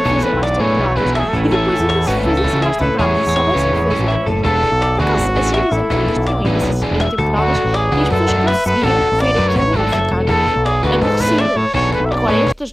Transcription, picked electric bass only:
0.05 0.22 B1 medium
0.33 0.57 B1 medium
0.60 0.76 A2 medium
0.78 0.95 B1 medium
1.05 1.22 B1 medium
1.33 1.50 A1 medium
1.51 1.68 A1 medium
1.80 2.04 E2 medium
2.08 2.24 G#1 medium
2.25 2.50 C#2 loud
2.53 2.69 C#2 medium
2.80 2.88 C#2 medium
2.99 3.15 E2 medium
3.27 3.51 E2 medium
3.55 3.71 C#2 medium
3.72 3.88 E2 loud
3.99 4.16 A1 medium
4.26 4.43 F#1 medium
4.45 4.61 E1 loud
4.72 4.96 B1 medium
4.99 5.16 D2 medium
5.17 5.45 G#1 loud
5.45 5.61 A1 medium
5.72 5.80 A1 loud
5.90 6.07 B1 medium
6.16 6.42 B1 medium
6.44 6.61 A1 medium
6.63 6.80 B1 loud
6.91 7.07 E1 medium
7.18 7.35 D2 medium
7.38 7.54 D2 loud
7.64 7.89 A1 medium
7.92 8.08 C#2 medium
8.11 8.35 F#2 loud
8.38 8.54 F#2 medium
8.66 8.73 F#2 medium
8.83 8.99 A1 medium
9.12 9.35 A1 medium
9.38 9.54 F#2 medium
9.56 9.72 A1 medium
9.74 9.90 G#1 medium
9.94 10.10 F#1 medium
10.11 10.27 E1 medium
10.29 10.45 E2 loud
10.56 10.80 B1 medium
10.83 10.99 D2 medium
11.02 11.29 G#2 loud
11.29 11.45 A2 medium
11.56 11.64 A2 medium
11.75 11.91 B1 loud
12.00 12.25 B1 medium
12.29 12.45 A2 medium
12.47 12.53 B1 loud

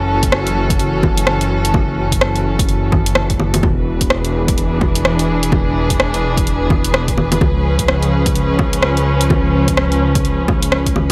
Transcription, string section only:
0.00 3.63 E3 medium
0.00 3.64 C#4 medium
0.00 5.17 F#4 medium
0.00 3.64 A4 medium
3.64 7.42 E3 medium
3.75 11.12 B4 medium
3.81 7.42 D4 medium
4.01 11.12 G#4 medium
7.42 11.12 F3 medium
7.52 11.12 C#4 medium

